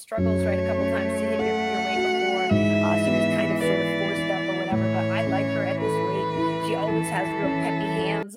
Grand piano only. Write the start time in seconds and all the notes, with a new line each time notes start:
0.17 F#2
0.78 C#4
1.39 A4
1.96 F#4
2.51 G#2
3.06 B3
3.62 B4
4.17 E4
4.72 A2
5.27 C#4
5.82 A4
6.36 E4
6.90 E3
7.43 C#4
7.96 A4